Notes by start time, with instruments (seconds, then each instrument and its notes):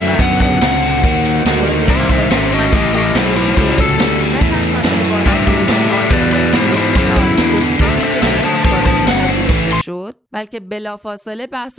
Already playing: fingered electric bass F#2, overdriven electric guitar D3 A3, tonewheel organ D4 F#4 A4
0.01 electric slide guitar E5
0.18 fingered electric bass F#2, overdriven electric guitar D3 B3, electric slide guitar F#5, kick, ride
0.40 electric slide guitar F#5, kick, ride
0.61 fingered electric bass C#2, overdriven electric guitar D3 C4, snare, ride
0.82 overdriven electric guitar D3 C4, ride
1.04 fingered electric bass D#2, overdriven electric guitar D#3 A#3, tonewheel organ D#4 F#4 C5, kick, ride
1.25 ride
1.45 fingered electric bass D2, overdriven electric guitar D#3 A#3, snare, ride
1.67 overdriven electric guitar D#3 A#3, ride
1.88 fingered electric bass C2, overdriven electric guitar D#3 C4, electric slide guitar C5 E5, kick, ride
2.09 electric slide guitar C5 E5, kick, ride
2.30 fingered electric bass G#1, overdriven electric guitar D#3 C#4, electric slide guitar C5 E5, snare, ride
2.52 overdriven electric guitar D#3 C#4, electric slide guitar F#4 D#5, ride
2.72 fingered electric bass A1, overdriven electric guitar A2 E3, tonewheel organ C#4 E4 A4, electric slide guitar G4, kick, ride
2.76 electric slide guitar D#5
2.94 electric slide guitar G4 D#5, ride
3.15 fingered electric bass B1, overdriven electric guitar A2 E3, electric slide guitar E4 C5, snare, ride
3.36 overdriven electric guitar A2 E3, electric slide guitar E4 C5, ride
3.56 fingered electric bass C#2, overdriven electric guitar A2 F#3, electric slide guitar E4 C5, kick, ride
3.78 electric slide guitar A4, kick, ride
3.98 fingered electric bass D2, overdriven electric guitar A2 G3, snare, ride
4.20 overdriven electric guitar A2 G3, ride
4.40 fingered electric bass E2, overdriven electric guitar A2 E3, kick, ride
4.63 ride
4.83 fingered electric bass F#2, overdriven electric guitar A2 E3, snare, ride
5.03 overdriven electric guitar A2 E3, ride
5.25 fingered electric bass G2, overdriven electric guitar A2 F#3, electric slide guitar G4 E5, kick, ride
5.47 electric slide guitar G4 E5, kick, ride
5.68 overdriven electric guitar A2 G3, fingered electric bass A2, electric slide guitar G4, snare, ride
5.72 electric slide guitar E5
5.89 overdriven electric guitar A2 G3, electric slide guitar G4 E5, ride
6.09 fingered electric bass E2, overdriven electric guitar E2 B2, tonewheel organ B3 E4 G#4, electric slide guitar B4, kick, ride
6.13 electric slide guitar D5
6.31 electric slide guitar B4 D5, ride
6.52 overdriven electric guitar E2 B2, fingered electric bass G#2, electric slide guitar E4 C5, snare, ride
6.74 overdriven electric guitar E2 B2, electric slide guitar E4 C5, ride
6.95 overdriven electric guitar E2 C#3, fingered electric bass F#2, electric slide guitar E4 C5, kick, ride
7.16 electric slide guitar E4, kick, ride
7.37 overdriven electric guitar E2 D3, fingered electric bass E2, snare, ride
7.58 overdriven electric guitar E2 D3, ride
7.79 fingered electric bass D2, overdriven electric guitar D3 A3, tonewheel organ D4 F#4 A4, electric slide guitar C5 E5, kick, ride
8.00 electric slide guitar C5, muted fingered electric bass stroke, ride
8.05 electric slide guitar E5
8.22 fingered electric bass B1, overdriven electric guitar D3 A3, electric slide guitar C5 E5, snare, ride
8.43 overdriven electric guitar D3 A3, electric slide guitar C5 A5, muted fingered electric bass stroke, ride
8.64 fingered electric bass A1, overdriven electric guitar D3 B3, electric slide guitar C5 A5, kick, ride
8.85 electric slide guitar C5 A5, kick, ride
9.07 fingered electric bass G1, overdriven electric guitar D3 C4, electric slide guitar F#5, snare, ride
9.28 overdriven electric guitar D3 C4, ride
9.49 fingered electric bass A1, overdriven electric guitar A2 E3, tonewheel organ C#4 E4 A4, kick, ride
9.70 electric slide guitar C6, ride